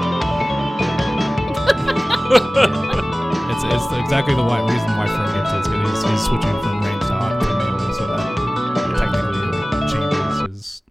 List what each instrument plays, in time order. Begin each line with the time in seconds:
Already playing: fingered electric bass F2, clean electric guitar C3 F3 A3 E4
0.02 clean electric guitar G4 D5, glockenspiel B5, ride
0.12 clean electric guitar C5
0.21 fingered electric bass E1, clean electric guitar E3 A4 E5, glockenspiel A5, kick, ride
0.31 clean electric guitar D5
0.40 clean electric guitar D4 A4, high tom
0.50 fingered electric bass C#2, clean electric guitar C#5
0.59 clean electric guitar A4 D5
0.69 clean electric guitar C#5
0.79 fingered electric bass E1, clean electric guitar A3 B4, snare
0.89 clean electric guitar E5
0.98 fingered electric bass B1, clean electric guitar A4 C#5, kick, snare
1.07 fingered electric bass D2, clean electric guitar B4
1.18 clean electric guitar B2 E5, snare
1.27 clean electric guitar D5
1.37 fingered electric bass E1, clean electric guitar A4, kick
1.48 clean electric guitar C#5
1.56 fingered electric bass E1, clean electric guitar E3 D5, glockenspiel E6, kick, closed hi-hat
1.67 clean electric guitar E5
1.76 fingered electric bass E2, clean electric guitar D4 C#5, closed hi-hat
1.86 clean electric guitar D5
1.96 clean electric guitar A4, glockenspiel D6, snare, closed hi-hat
2.05 fingered electric bass E1, clean electric guitar E5
2.15 clean electric guitar A4 C#5, glockenspiel E6, closed hi-hat
2.25 clean electric guitar B4
2.34 clean electric guitar A4, closed hi-hat
2.45 clean electric guitar B4
2.53 fingered electric bass E1, clean electric guitar A3 C#5, closed hi-hat
2.63 fingered electric bass D2, clean electric guitar D5
2.73 clean electric guitar D4 E5, glockenspiel C#6, closed hi-hat
2.84 clean electric guitar B4
2.92 fingered electric bass E1, clean electric guitar E3 G#4, glockenspiel D6, kick, closed hi-hat
3.02 clean electric guitar A4
3.12 fingered electric bass E2, clean electric guitar D4 B4, glockenspiel B5, closed hi-hat
3.22 clean electric guitar C#5
3.30 clean electric guitar A4 D5, snare, closed hi-hat
3.41 fingered electric bass E1, clean electric guitar C#5
3.51 clean electric guitar A4 B4, glockenspiel A5, closed hi-hat
3.61 clean electric guitar A4
3.71 clean electric guitar A4 D5, glockenspiel A5, kick, closed hi-hat
3.81 clean electric guitar C#5
3.90 fingered electric bass E1, clean electric guitar A3 B4, closed hi-hat
4.00 fingered electric bass E2, clean electric guitar G#4
4.09 clean electric guitar D4 A4, closed hi-hat
4.19 clean electric guitar B4
4.28 fingered electric bass A1, clean electric guitar A2 C#5, glockenspiel B5, kick, closed hi-hat
4.38 clean electric guitar E5
4.48 fingered electric bass A2, clean electric guitar C#4 C#5, glockenspiel B5, closed hi-hat
4.58 clean electric guitar D5
4.67 clean electric guitar E4 A4, glockenspiel G#6, snare, closed hi-hat
4.77 fingered electric bass A1, clean electric guitar E5
4.87 clean electric guitar G#4 C#5, glockenspiel F#6, closed hi-hat
4.96 clean electric guitar B4
5.06 clean electric guitar E4 A4, glockenspiel E6, closed hi-hat
5.14 clean electric guitar B4
5.24 fingered electric bass A1, clean electric guitar E3 C#5, snare, closed hi-hat
5.34 fingered electric bass G#1, clean electric guitar D5
5.45 clean electric guitar C#4 E5, glockenspiel E6, snare, closed hi-hat
5.54 clean electric guitar B4
5.64 fingered electric bass A1, clean electric guitar A2 G#4, kick, closed hi-hat
5.75 clean electric guitar A4
5.84 fingered electric bass A2, clean electric guitar C#4 B4, glockenspiel C#6, snare, closed hi-hat
5.94 clean electric guitar C#5
6.04 clean electric guitar C#4 D5, glockenspiel B5, snare, closed hi-hat
6.13 fingered electric bass A1, clean electric guitar E4 C#5
6.24 clean electric guitar G#4 B4, closed hi-hat
6.33 clean electric guitar A4
6.43 clean electric guitar E4 D5, kick, snare, closed hi-hat
6.54 clean electric guitar C#5
6.62 fingered electric bass A1, clean electric guitar E3 B4, closed hi-hat
6.72 fingered electric bass A1, clean electric guitar G#4
6.82 clean electric guitar C#4 A4, snare, closed hi-hat
6.92 clean electric guitar B4
7.01 fingered electric bass B1, clean electric guitar B2 D5, glockenspiel E6, kick, closed hi-hat
7.11 clean electric guitar E5
7.20 fingered electric bass B2, clean electric guitar A3 C#5, closed hi-hat
7.31 clean electric guitar D5
7.40 clean electric guitar D4 A4, glockenspiel D6, snare, closed hi-hat
7.49 fingered electric bass B1, clean electric guitar D5
7.60 clean electric guitar A4 C#5, glockenspiel E6, closed hi-hat
7.70 clean electric guitar B4
7.78 clean electric guitar D4 A4, closed hi-hat
7.89 clean electric guitar B4
7.98 fingered electric bass B1, clean electric guitar F#3 C#5, closed hi-hat
8.07 fingered electric bass A1, clean electric guitar D5
8.17 clean electric guitar A3 E5, glockenspiel C#6, snare, closed hi-hat
8.27 clean electric guitar B4
8.36 fingered electric bass B1, clean electric guitar B2 G#4, glockenspiel D6, kick, closed hi-hat
8.47 clean electric guitar A4
8.56 fingered electric bass B2, clean electric guitar A3 B4, glockenspiel E6, closed hi-hat
8.67 clean electric guitar C#5
8.75 clean electric guitar D4 D5, snare, closed hi-hat
8.85 fingered electric bass B1, clean electric guitar C#5
8.94 clean electric guitar A4 B4, glockenspiel F#6, closed hi-hat
9.04 clean electric guitar A4
9.13 clean electric guitar A2 D5, glockenspiel D6, kick, closed hi-hat
9.23 clean electric guitar C#5
9.33 fingered electric bass B1, clean electric guitar B2 B4, closed hi-hat
9.43 fingered electric bass A1, clean electric guitar G#4
9.53 clean electric guitar C#3 A4, closed hi-hat
9.62 clean electric guitar B4
9.71 fingered electric bass D2, clean electric guitar D3 D5, glockenspiel E6, kick, closed hi-hat
9.82 clean electric guitar E5
9.91 fingered electric bass D3, clean electric guitar C#4 C#5, closed hi-hat
10.01 clean electric guitar D5
10.11 clean electric guitar D4 A4, glockenspiel D6, snare, closed hi-hat
10.20 fingered electric bass D2, clean electric guitar E5
10.30 clean electric guitar F#4 C#5, glockenspiel E6, closed hi-hat
10.40 clean electric guitar B4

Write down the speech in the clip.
be wrong. yeah, it's it's exactly the why, reason why Fro gave to it. It's because he's he's switching from range to auto to melee, so that Yeah. technically like changes his